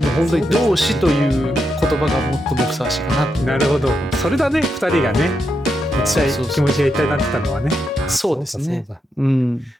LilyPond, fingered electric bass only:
\new Staff \with { instrumentName = "Fingered electric bass" } { \clef bass \time 4/4 \key ees \minor \tempo 4 = 117 ees,8. ees,8. ees,8 ees8 bes,,8 ees,8 d,8 | ees,8. ees,16 ees8 bes,,8 ees8 bes,,8 ees,8 f,,8 | ges,,8. ges,,16 r8 ges,,8 ges,8 des,8 ees,8 f,,8 | ges,,8. ges,,8. ges,,8 ges,8 des,8 ees,16 r16 des,16 bes,,16 | }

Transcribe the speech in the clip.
もう本当に同志という言葉が最もふさわしいかなと。なるほどそれだね、二人がね、一体、気持ちが一体になってたのはね。あそうですねそうん。